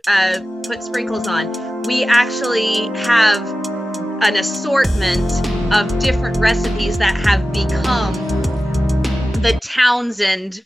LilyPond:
<<
  \new Staff \with { instrumentName = "Analog synth pad" } { \time 4/4 \key f \mixolydian \tempo 4 = 100 << { <c' c''>1~ | <c' c''>1 | <f f'>1 | <ees ees'>1 | } \\ { <a f'>1 | <g ees'>1 | <c a>1 | <c g>1 | } >> }
  \new Staff \with { instrumentName = "Detuned saw bass" } { \clef bass \time 4/4 \key f \mixolydian r1 | r1 | f,,16 r16 f,,16 f,,16 f,,16 ees,,16 r16 f,,16 f,,16 r16 f,,16 f,,16 f,,16 f,,16 r16 f,,16 | c,16 r16 c,16 c,16 c,16 bes,,16 r16 c,16 c,16 r16 c,16 c,16 c,16 c,16 r16 c,16 | }
  \new DrumStaff \with { instrumentName = "Drums" } \drummode { \time 4/4 hh8 hh8 hh8 hh8 hh8 hh8 hh8 hh8 | hh8 hh8 hh8 hh8 hh8 hh8 hh8 hh8 | <cymc hh bd>8 hh16 hh16 <hh sn>8 hh16 hh16 <hh bd>8 hh16 hh16 <hh sn>16 sn16 <hh bd>16 hh16 | <hh bd>8 hh16 hh16 <hh sn>8 hh16 hh16 <hh bd>8 hh16 hh16 <hh sn>8 <hh bd>16 hh16 | }
>>